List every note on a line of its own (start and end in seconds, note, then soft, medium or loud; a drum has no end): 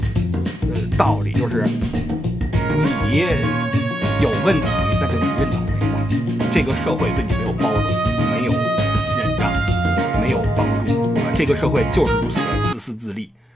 0.00 0.14 G#1 loud
0.00 0.12 F3 medium
0.00 kick medium
0.00 snare soft
0.00 closed hi-hat soft
0.00 claves medium
0.16 0.41 F2 medium
0.16 0.42 F3 medium
0.16 kick loud
0.16 closed hi-hat medium
0.16 high conga soft
0.16 shekere medium
0.32 closed hi-hat soft
0.32 high conga loud
0.45 muted fingered electric bass stroke soft
0.45 snare medium
0.45 closed hi-hat medium
0.45 claves medium
0.45 shekere soft
0.62 0.88 A#1 loud
0.62 0.74 D#3 medium
0.62 kick medium
0.75 1.01 F3 medium
0.75 closed hi-hat medium
0.75 high conga soft
0.75 shekere medium
0.92 1.29 G#1 medium
0.92 kick medium
0.92 snare soft
0.92 high conga medium
0.92 claves medium
1.05 1.31 D#3 medium
1.05 open hi-hat medium
1.05 low conga medium
1.05 shekere soft
1.22 closed hi-hat soft
1.34 1.86 A#2 medium
1.34 1.49 C#3 medium
1.34 closed hi-hat medium
1.34 high conga loud
1.34 claves medium
1.34 shekere medium
1.50 1.63 F3 medium
1.50 high conga medium
1.64 1.90 G#3 medium
1.64 snare medium
1.64 closed hi-hat medium
1.64 high conga medium
1.64 shekere soft
1.81 kick medium
1.81 snare medium
1.94 2.09 D#2 medium
1.94 closed hi-hat medium
1.94 low conga medium
1.94 claves medium
1.94 shekere medium
2.09 2.22 D#3 medium
2.09 low conga medium
2.24 2.39 A#1 medium
2.24 2.50 F3 medium
2.24 closed hi-hat medium
2.24 shekere soft
2.41 kick medium
2.41 closed hi-hat soft
2.41 low conga medium
2.41 claves medium
2.53 2.80 A#1 medium
2.53 2.79 F3 medium
2.53 2.73 G#3 medium
2.53 2.73 C#4 medium
2.53 2.87 A#4 medium
2.53 muted clean electric guitar stroke medium
2.53 kick medium
2.53 closed hi-hat medium
2.53 shekere medium
2.57 2.86 A#4 medium
2.70 high conga loud
2.82 2.97 C#3 medium
2.82 3.02 G#3 medium
2.82 3.03 C#4 medium
2.82 3.03 F4 medium
2.82 3.74 C#5 medium
2.82 snare medium
2.82 closed hi-hat medium
2.82 claves medium
2.82 shekere soft
3.00 3.12 G#1 medium
3.00 3.12 D#3 medium
3.00 kick medium
3.00 snare soft
3.13 3.39 F3 medium
3.13 closed hi-hat medium
3.13 high conga soft
3.13 shekere medium
3.29 3.67 A#2 medium
3.29 kick medium
3.29 closed hi-hat soft
3.29 high conga medium
3.29 claves medium
3.42 3.69 D#3 medium
3.42 3.62 C#4 medium
3.42 3.62 F4 medium
3.42 muted clean electric guitar stroke medium
3.42 closed hi-hat medium
3.42 high conga medium
3.42 low conga medium
3.42 shekere soft
3.60 closed hi-hat soft
3.73 3.87 A#2 medium
3.73 3.88 C#3 medium
3.73 closed hi-hat medium
3.73 high conga soft
3.73 claves medium
3.73 shekere medium
3.77 4.60 C#5 medium
3.77 4.60 C#5 loud
3.91 4.02 F3 medium
4.01 4.28 G#1 medium
4.01 4.21 G#3 medium
4.01 4.29 G#3 medium
4.01 4.22 C#4 medium
4.01 4.22 F4 medium
4.01 snare medium
4.01 closed hi-hat soft
4.01 high conga medium
4.01 shekere soft
4.19 kick medium
4.19 snare medium
4.32 4.51 G#3 medium
4.32 4.52 C#4 medium
4.32 4.52 F4 medium
4.32 muted fingered electric bass stroke soft
4.32 snare soft
4.32 closed hi-hat medium
4.32 high conga medium
4.32 claves medium
4.32 shekere loud
4.49 4.79 A#1 medium
4.49 4.61 D#3 medium
4.49 closed hi-hat soft
4.49 high conga medium
4.62 4.88 F3 medium
4.62 4.81 G#3 medium
4.62 4.81 C#4 medium
4.62 4.82 F4 medium
4.62 5.49 D#5 loud
4.62 open hi-hat medium
4.62 low conga medium
4.62 shekere soft
4.67 5.50 D#5 medium
4.79 4.90 G#1 medium
4.79 kick medium
4.79 closed hi-hat soft
4.79 claves medium
4.92 5.17 F2 medium
4.92 5.18 F3 medium
4.92 kick medium
4.92 closed hi-hat medium
4.92 high conga soft
4.92 shekere medium
5.09 closed hi-hat soft
5.09 high conga loud
5.21 5.36 C#3 medium
5.21 5.40 G#3 medium
5.21 5.41 C#4 medium
5.21 5.41 F4 medium
5.21 snare medium
5.21 closed hi-hat medium
5.21 claves medium
5.21 shekere soft
5.38 5.64 A#1 medium
5.38 5.50 D#3 medium
5.38 kick medium
5.38 snare soft
5.52 5.77 F3 medium
5.52 closed hi-hat medium
5.52 high conga soft
5.52 shekere medium
5.67 6.04 G#1 medium
5.67 kick medium
5.67 high conga medium
5.67 claves medium
5.81 6.07 D#3 medium
5.81 6.00 G#3 medium
5.81 6.00 C#4 medium
5.81 6.00 F4 medium
5.81 closed hi-hat medium
5.81 low conga medium
5.81 shekere soft
5.97 closed hi-hat soft
6.09 6.61 A#2 medium
6.09 6.25 C#3 medium
6.09 snare soft
6.09 closed hi-hat medium
6.09 claves medium
6.09 shekere medium
6.27 6.39 F3 medium
6.27 snare soft
6.39 6.59 G#3 medium
6.39 6.66 G#3 medium
6.39 6.59 C#4 medium
6.39 6.60 F4 medium
6.39 snare medium
6.39 closed hi-hat medium
6.39 high conga loud
6.39 shekere soft
6.57 kick medium
6.57 snare medium
6.57 low conga medium
6.69 6.85 D#2 medium
6.69 6.89 G#3 medium
6.69 6.89 C#4 medium
6.69 6.89 F4 medium
6.69 closed hi-hat medium
6.69 high conga medium
6.69 claves medium
6.69 shekere medium
6.87 6.98 D#3 medium
6.99 7.14 A#1 medium
6.99 7.26 F3 medium
6.99 7.18 G#3 medium
6.99 7.19 C#4 medium
6.99 7.19 F4 medium
6.99 open hi-hat medium
6.99 low conga medium
6.99 shekere soft
7.17 kick medium
7.17 closed hi-hat soft
7.17 claves medium
7.29 7.55 A#1 medium
7.29 7.55 F3 medium
7.29 7.44 C#5 medium
7.29 kick medium
7.29 closed hi-hat medium
7.29 high conga soft
7.29 shekere medium
7.46 high conga medium
7.59 7.74 C#3 medium
7.59 7.79 F4 medium
7.59 8.44 D#5 medium
7.59 8.45 D#5 loud
7.59 muted clean electric guitar stroke medium
7.59 snare medium
7.59 closed hi-hat medium
7.59 claves medium
7.59 shekere soft
7.76 7.87 G#1 medium
7.76 7.87 D#3 medium
7.76 kick medium
7.89 8.14 F3 medium
7.89 closed hi-hat medium
7.89 high conga soft
7.89 shekere medium
8.05 8.43 A#2 medium
8.05 kick medium
8.05 snare soft
8.05 closed hi-hat soft
8.05 high conga medium
8.05 claves medium
8.18 8.44 D#3 medium
8.18 8.38 G#3 medium
8.18 8.38 C#4 medium
8.18 8.38 F4 medium
8.18 snare soft
8.18 closed hi-hat medium
8.18 high conga medium
8.18 low conga medium
8.18 shekere soft
8.35 closed hi-hat soft
8.48 8.62 A#2 medium
8.48 8.62 C#3 medium
8.48 9.34 D#5 medium
8.48 9.35 D#5 loud
8.48 closed hi-hat medium
8.48 high conga soft
8.48 claves medium
8.48 shekere medium
8.65 8.76 F3 medium
8.78 9.03 G#1 medium
8.78 8.97 G#3 medium
8.78 9.04 G#3 medium
8.78 8.98 C#4 medium
8.78 muted clean electric guitar stroke medium
8.78 snare medium
8.78 closed hi-hat medium
8.78 high conga medium
8.78 shekere soft
8.95 kick medium
8.95 snare medium
9.07 muted fingered electric bass stroke soft
9.07 closed hi-hat medium
9.07 high conga medium
9.07 claves medium
9.07 shekere medium
9.23 9.55 A#1 medium
9.23 9.36 D#3 medium
9.23 closed hi-hat soft
9.23 high conga medium
9.38 9.64 F3 medium
9.38 9.57 G#3 medium
9.38 9.57 C#4 medium
9.38 9.58 F4 medium
9.38 10.24 F5 loud
9.38 10.24 F5 medium
9.38 open hi-hat soft
9.38 low conga medium
9.38 shekere soft
9.54 9.66 G#1 loud
9.54 kick medium
9.54 closed hi-hat soft
9.54 claves medium
9.68 9.93 F2 loud
9.68 9.93 F3 medium
9.68 kick medium
9.68 closed hi-hat medium
9.68 high conga soft
9.68 shekere medium
9.84 closed hi-hat soft
9.84 high conga loud
9.97 10.11 C#3 medium
9.97 10.14 G#3 medium
9.97 10.04 A#3 medium
9.97 10.13 C#4 medium
9.97 10.12 F4 medium
9.97 snare medium
9.97 closed hi-hat medium
9.97 claves medium
9.97 shekere soft
10.13 10.39 A#1 loud
10.13 10.25 D#3 medium
10.13 10.26 G#3 loud
10.13 10.31 C#4 soft
10.13 10.30 F4 medium
10.13 kick medium
10.27 10.53 G#3 medium
10.27 10.43 A#3 loud
10.27 snare soft
10.27 closed hi-hat medium
10.27 high conga soft
10.27 shekere medium
10.44 10.81 G#1 medium
10.44 10.72 G#3 loud
10.44 kick medium
10.44 high conga medium
10.44 claves medium
10.56 10.82 D#3 medium
10.56 10.76 G#3 medium
10.56 10.76 C#4 medium
10.56 10.77 F4 medium
10.56 open hi-hat medium
10.56 high conga medium
10.56 low conga medium
10.56 shekere soft
10.73 10.79 G#3 medium
10.73 closed hi-hat soft
10.86 11.38 A#2 medium
10.86 11.01 C#3 medium
10.86 11.14 A#3 loud
10.86 closed hi-hat medium
10.86 high conga soft
10.86 claves medium
10.86 shekere medium
11.04 11.15 F3 medium
11.16 11.35 G#3 medium
11.16 11.42 G#3 medium
11.16 11.33 G#3 medium
11.16 11.36 C#4 medium
11.16 11.36 F4 medium
11.16 snare medium
11.16 closed hi-hat soft
11.16 high conga medium
11.16 shekere soft
11.33 11.46 A#3 medium
11.33 kick medium
11.33 snare medium
11.46 11.61 D#2 medium
11.46 11.89 G#3 medium
11.46 closed hi-hat medium
11.46 high conga medium
11.46 claves medium
11.46 shekere medium
11.63 11.75 C#2 medium
11.63 11.74 D#3 medium
11.63 high conga medium
11.76 11.91 C2 medium
11.76 12.01 F3 medium
11.76 11.95 G#3 medium
11.76 11.95 C#4 medium
11.76 11.95 F4 medium
11.76 closed hi-hat soft
11.76 low conga medium
11.76 shekere soft
11.93 12.04 A#1 medium
11.93 kick medium
11.93 closed hi-hat soft
11.93 claves medium
12.05 12.31 A#1 medium
12.05 12.20 A#4 medium
12.05 12.21 A#4 medium
12.05 muted clean electric guitar stroke medium
12.05 kick medium
12.05 closed hi-hat medium
12.05 high conga soft
12.05 shekere medium
12.22 high conga medium
12.35 12.50 C#3 medium
12.35 12.54 G#3 medium
12.35 12.54 C#4 medium
12.35 12.54 F4 medium
12.35 12.73 G#4 loud
12.35 12.73 G#4 medium
12.35 snare medium
12.35 closed hi-hat medium
12.35 claves medium
12.35 shekere soft
12.52 12.63 G#1 medium
12.52 12.63 D#3 medium
12.52 kick medium
12.64 12.73 F3 medium
12.64 closed hi-hat medium
12.64 high conga soft
12.64 shekere medium